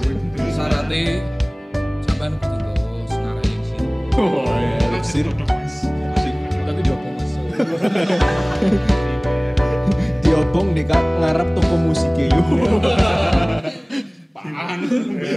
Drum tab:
CC |----------------|----------------|----------------|x---------------|
RD |----------------|----------------|----------------|--x-x-x-x-x-x-x-|
HH |x-x-x-x-x-x-x-x-|x-x-x-x-x-x-x-x-|x-x-x-x-x-x-----|----------------|
SD |----o-------o---|----o-------o---|----o-----------|----o-------o---|
FT |------o---o---oo|------o---o---oo|------o---------|--o-------o--o--|
BD |o---o---o---o---|o---o---o---o---|o---o---o-------|o---o---o---o---|

CC |----------------|
RD |x-x-x-x-x-x-x-x-|
HH |----------------|
SD |----o-------o---|
FT |--o---o---o--o--|
BD |o---o---o---o-o-|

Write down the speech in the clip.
Syaratnya sampean kudu nggawa senar elixir. Oh iya. Ojo digodok mas, ojo digodok. Tapi diobong Mas. Liwer. Diobong dek Kak, ngarep toko musik e. Paan.